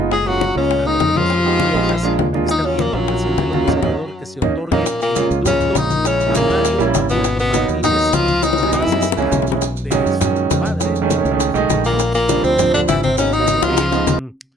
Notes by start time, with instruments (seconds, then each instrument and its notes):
Already playing: fingered electric bass F#1, grand piano G#3 B3 D#4 F4
0.11 baritone saxophone G#3, tenor saxophone G#4, high bongo, high conga
0.25 baritone saxophone F#3, grand piano G#3 A#3 C#4 F4, tenor saxophone F#4, high bongo, high conga
0.41 high bongo, high conga
0.55 fingered electric bass C#2, baritone saxophone C#3, grand piano G#3 A#3 C#4 F4, tenor saxophone C#4, high conga
0.71 high bongo, high conga
0.85 baritone saxophone D#3, grand piano G#3 A#3 C#4 D#4, tenor saxophone D#4, high bongo, high conga
1.00 fingered electric bass F2, high bongo, low bongo, high conga
1.15 baritone saxophone F3, grand piano G#3 A#3 C#4 F4, tenor saxophone F4, high bongo, high conga
1.30 high bongo
1.44 grand piano G#3 B3 D#4 G4, high conga
1.60 high bongo, high conga
1.73 fingered electric bass A#1, grand piano G#3 B3 D#4 G4, high bongo, high conga
1.89 high bongo, high conga
2.03 grand piano G#3 A#3 D4 F4, high bongo, high conga
2.19 fingered electric bass D#2, high bongo, low bongo, high conga
2.33 grand piano G#3 A#3 D4 F4, high bongo, high conga
2.49 baritone saxophone D#3, tenor saxophone D#4, high bongo, high conga
2.63 baritone saxophone C#3, grand piano F#3 A#3 C#4 F4, tenor saxophone C#4, high bongo, high conga
2.79 baritone saxophone A#2, tenor saxophone A#3, high bongo, high conga
2.93 fingered electric bass A#1, baritone saxophone F#2, grand piano F#3 A#3 C#4 F4, tenor saxophone F#3, high conga
3.08 high bongo, high conga
3.22 grand piano F#3 A#3 C#4 F4, high bongo, high conga
3.38 fingered electric bass D#2, high bongo, low bongo, high conga
3.52 grand piano F#3 A#3 C#4 F4, high bongo, high conga
3.68 fingered electric bass D#2, grand piano A#3 C#4 D#4, low bongo, low conga
3.82 fingered electric bass D#2, grand piano A#3 C#4 D#4, low bongo, low conga
4.42 fingered electric bass D#2, grand piano A#3 C#4 D#4, low bongo, low conga
4.71 fingered electric bass D#2, baritone saxophone A#2, grand piano A#3 C#4 D#4, tenor saxophone A#3, low bongo, low conga
4.86 high bongo, high conga, maracas
5.01 baritone saxophone A#2, tenor saxophone A#3, high conga, maracas
5.15 grand piano G#3 A#3 C#4 F4, high bongo, high conga, maracas
5.31 fingered electric bass C#2, high conga, maracas
5.45 baritone saxophone C#3, grand piano G#3 A#3 C#4 F4, tenor saxophone C#4, high bongo, high conga, low conga, maracas
5.61 high conga, low conga, maracas
5.75 fingered electric bass A#1, baritone saxophone D#3, tenor saxophone D#4, high bongo, low bongo, high conga, maracas
5.90 high conga, maracas
6.04 baritone saxophone C#3, grand piano G#3 A#3 C#4 E4, tenor saxophone C#4, high bongo, high conga, maracas
6.20 high bongo, high conga, maracas
6.26 grand piano G#3 A#3 C#4 E4
6.35 baritone saxophone A#2, tenor saxophone A#3, high bongo, high conga, maracas
6.41 grand piano G#3 A#3 C#4 E4
6.50 fingered electric bass D#2, high bongo, high conga, maracas
6.56 grand piano G#3 A#3 C#4 E4
6.65 high bongo, high conga, maracas
6.78 fingered electric bass A#1, grand piano G3 A#3 C#4 E4, high bongo, high conga, maracas
6.94 fingered electric bass G#1, high bongo, low bongo, high conga, maracas
7.09 baritone saxophone B2, tenor saxophone B3, high conga, maracas
7.16 grand piano G3 A#3 C#4 E4
7.24 high bongo, maracas
7.39 baritone saxophone B2, tenor saxophone B3, high conga, maracas
7.53 grand piano F#3 A#3 B3 D#4, high bongo, high conga, maracas
7.68 fingered electric bass D#2, high conga, maracas
7.82 baritone saxophone D#3, grand piano F#3 A#3 B3 D#4, tenor saxophone D#4, high bongo, high conga, low conga, maracas
7.98 high conga, maracas
8.13 fingered electric bass C#2, baritone saxophone F3, tenor saxophone F4, high bongo, low bongo, high conga, maracas
8.28 high conga, maracas
8.42 baritone saxophone D#3, grand piano E3 F#3 B3 D#4, tenor saxophone D#4, high bongo, high conga, maracas
8.53 high bongo
8.58 high conga, maracas
8.63 grand piano E3 F#3 B3 D#4, high bongo
8.72 baritone saxophone E3, tenor saxophone E4, high bongo, high conga, maracas
8.79 grand piano E3 F#3 B3 D#4, low bongo
8.87 fingered electric bass F#2, high conga, maracas
8.92 grand piano E3 F#3 B3 D#4, low bongo
9.02 low bongo, high conga, maracas
9.12 low bongo
9.17 fingered electric bass C#2, grand piano E3 G#3 A#3 C#4 G#5, high conga, maracas
9.22 low bongo
9.32 fingered electric bass B1, grand piano E5, low bongo, high conga, maracas
9.42 low bongo
9.47 high conga, maracas
9.52 grand piano E3 G#3 A#3 C#4, low bongo
9.62 high bongo, high conga, maracas
9.77 high conga, maracas
9.91 grand piano D#3 F#3 G#3 C#4, high bongo, high conga, maracas
10.06 fingered electric bass F#2, high conga, maracas
10.20 grand piano D#3 F#3 G#3 C#4, high bongo, high conga, low conga, maracas
10.36 high conga, maracas
10.51 fingered electric bass F2, high bongo, low bongo, high conga, maracas
10.66 high conga, maracas
10.80 grand piano D#3 G#3 A3 C#4, high bongo, high conga, maracas
10.96 high bongo, high conga, maracas
11.02 grand piano D#3 G#3 A3 C#4
11.10 high bongo, high conga, maracas
11.16 grand piano D#3 G#3 A3 C#4
11.25 fingered electric bass C#2, high bongo, high conga, maracas
11.31 grand piano D#3 G#3 A3 C#4
11.40 high bongo, high conga, maracas
11.54 fingered electric bass B1, grand piano D#3 G#3 A3 D#4, high bongo, high conga, maracas
11.70 fingered electric bass A#1, high bongo, low bongo, high conga, maracas
11.85 baritone saxophone A#2, tenor saxophone A#3, maracas
11.91 grand piano D#3 G#3 A3 B3
11.99 high bongo, maracas
12.14 baritone saxophone A#2, tenor saxophone A#3, high conga, maracas
12.28 grand piano F3 G3 C4 D4, high bongo, high conga, maracas
12.44 fingered electric bass D2, baritone saxophone C3, tenor saxophone C4, high conga, maracas
12.58 grand piano F3 G3 C4 D4, high bongo, high conga, low conga, maracas
12.74 baritone saxophone D3, tenor saxophone D4, high conga, low conga, maracas
12.88 fingered electric bass G#1, baritone saxophone E3, tenor saxophone E4, high bongo, low bongo, high conga, maracas
13.03 baritone saxophone C3, tenor saxophone C4, high conga, maracas
13.17 baritone saxophone C#3, grand piano F#3 A#3 B3 D#4, tenor saxophone C#4, high bongo, maracas
13.33 baritone saxophone D#3, tenor saxophone D#4, high bongo, high conga, maracas
13.39 grand piano F#3 A#3 B3 D#4
13.47 high bongo, high conga, maracas
13.54 grand piano F#3 A#3 B3 D#4
13.62 fingered electric bass C#2, baritone saxophone F3, tenor saxophone F4, high bongo, maracas
13.69 grand piano F#3 A#3 B3 D#4
13.77 high bongo, maracas
13.91 grand piano F3 G#3 B3 D#4, low bongo, high conga, maracas
14.07 fingered electric bass D#2, low bongo, high conga, maracas